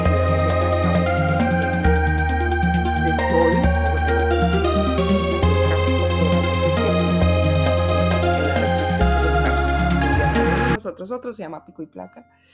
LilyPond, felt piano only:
\new Staff \with { instrumentName = "Felt piano" } { \time 4/4 \key f \minor \tempo 4 = 134 c''4 c''4 c''4 c''4 | bes'4. r4. c''4 | des''4 bes'4 g'4 g'4 | aes'4. r4. bes'4 |
c''4 c''4 c''4 c''4 | aes'4. r4. bes'4 | }